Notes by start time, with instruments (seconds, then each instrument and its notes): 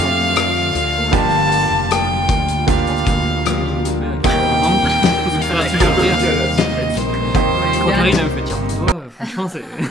Already playing: ambient pad D3 F3 A3 F4, steel-string acoustic guitar F3 D5, grand piano F3 A3 D4 F4 G4 A4, violin F5
0.00 fretless electric bass F2, steel-string acoustic guitar F4 A4
0.35 steel-string acoustic guitar F3 F4 A4 D5, cross-stick, closed hi-hat
0.57 cross-stick
0.73 fretless electric bass D2, steel-string acoustic guitar F4 A4 D5, closed hi-hat
1.11 fretless electric bass G1, steel-string acoustic guitar G2 F3 G3 A#3 D4 G4, grand piano G2 D3 A#3 D4 F4 G4, ambient pad D3 G3 A#3, violin A5, kick, closed hi-hat
1.50 steel-string acoustic guitar F3 A#3 D4 G4, closed hi-hat
1.70 fretless electric bass F1
1.89 steel-string acoustic guitar F3 A#3 D4 G4, violin G5, cross-stick, closed hi-hat
2.29 fretless electric bass D2, kick, closed hi-hat
2.48 closed hi-hat
2.66 grand piano A#3 D4 F4 G4, violin F5, kick, closed hi-hat
2.87 closed hi-hat
3.05 fretless electric bass D2, steel-string acoustic guitar F3 A#3 D4 G4, kick, closed hi-hat
3.45 steel-string acoustic guitar F3 A#3 D4 G4, cross-stick, closed hi-hat
3.67 cross-stick
3.84 steel-string acoustic guitar F3 A#3 D4 G4, closed hi-hat
4.23 fretless electric bass D#2, grand piano A#2 A#3 C4 D#4 G4, steel-string acoustic guitar C3 D#3 A#3 C4 G4 A#4, ambient pad C3 D#4, violin G5, kick, closed hi-hat
4.63 steel-string acoustic guitar A#3 C4 G4 A#4, closed hi-hat
4.83 fretless electric bass D#2
5.02 fretless electric bass D#2, steel-string acoustic guitar A#3 C4 G4 A#4, snare, closed hi-hat
5.41 violin F5, closed hi-hat
5.61 closed hi-hat
5.79 fretless electric bass D#2, grand piano A#3 C4 D#4 G4, kick, closed hi-hat
5.99 closed hi-hat
6.18 steel-string acoustic guitar A#3 C4 G4 A#4, closed hi-hat
6.57 steel-string acoustic guitar A#3 C4 G4 A#4, violin D#5, snare, closed hi-hat
6.96 fretless electric bass A#1, steel-string acoustic guitar A#3 C4 G4 A#4, violin C5, closed hi-hat
7.34 fretless electric bass D#2, ambient pad C3, steel-string acoustic guitar C3 D#3 A#3 C4 G4 A#4, grand piano D#3 A#3 C4 D#4 G4, kick, closed hi-hat
7.72 steel-string acoustic guitar A#3 C4 G4 A#4, closed hi-hat
7.92 fretless electric bass C2
8.10 steel-string acoustic guitar A#3 C4 G4 A#4, snare, closed hi-hat
8.50 fretless electric bass G1, closed hi-hat
8.69 closed hi-hat
8.87 grand piano A#3 C4 D#4 A#4, kick, closed hi-hat